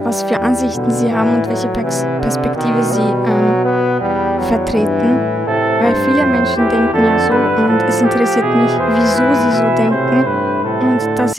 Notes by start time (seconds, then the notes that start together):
Already playing: G2
0.01 G3
0.38 E2
0.74 B2 D3
1.10 A2 E3
1.46 F#3
1.83 C3 E3
2.19 D3
2.56 B2 D#3
2.92 G3
3.28 F#3
3.65 B3
4.01 E2 G3
4.38 F#3
4.74 G2 E3
5.11 A2
5.47 A2 C3 A4
5.83 G2 C5
6.20 F2 A2
6.56 E2 E3 G4
6.93 F2 D3 A4
7.30 G2 B4
7.68 A2 F3 A4
8.04 G4
8.42 B2 E3 G#4
8.79 E2 C5
9.16 G#2 B4
9.53 B2 E5
9.89 A2 C3 C5
10.26 G2 B4
10.63 A2 C3 A4
11.00 A2 D3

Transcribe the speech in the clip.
was für Ansichten sie haben und welche Pers Perspektive sie ähm, vertreten weil viele Menschen denken ja so und es interessiert mich, wieso sie so denken und dass